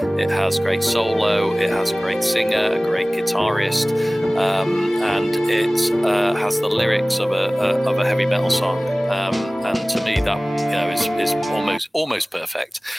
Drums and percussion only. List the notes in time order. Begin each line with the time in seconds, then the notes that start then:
9.32 snare
9.74 snare
9.95 snare
10.16 kick, closed hi-hat
10.58 closed hi-hat
11.00 cross-stick, closed hi-hat
11.43 closed hi-hat